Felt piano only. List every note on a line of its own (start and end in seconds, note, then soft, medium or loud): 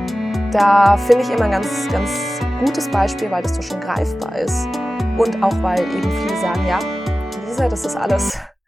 0.34 0.47 F#4 medium
0.60 0.73 D4 medium
0.85 1.12 F#4 medium
1.38 1.51 E4 medium
1.64 1.77 D4 medium
1.89 2.16 B3 medium
2.41 2.54 F#4 medium
2.67 2.80 D4 medium
2.93 3.19 F#4 medium
3.44 3.58 E4 medium
3.70 3.83 D4 medium
3.96 4.23 A3 medium
4.48 4.61 F#4 medium
4.74 4.87 D4 medium
5.00 5.26 F#4 medium
5.51 5.64 E4 medium
5.77 5.90 D4 medium
6.03 6.30 A3 medium
6.55 6.68 F#4 medium
6.81 6.94 D4 medium
7.06 7.33 F#4 medium
7.58 7.71 E4 medium
7.84 7.97 D4 medium
8.09 8.30 B3 medium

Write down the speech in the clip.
Da finde ich immer ein ganz, ganz gutes Beispiel, weil das so schön greifbar ist. Und auch weil eben viele sagen, ja, Lisa, das ist alles